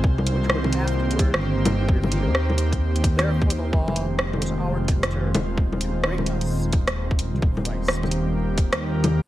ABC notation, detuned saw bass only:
X:1
M:4/4
L:1/16
Q:"Swing 16ths" 1/4=130
K:Fm
V:1 name="Detuned saw bass" clef=bass
C,,8- C,,3 G,,,4- G,,,- | G,,,3 E,,8- E,,2 E,,3 | F,,,12- F,,,2 E,,,2- | E,,,12- E,,,3 C,, |
E,,,8- E,,,3 E,,4- E,, |]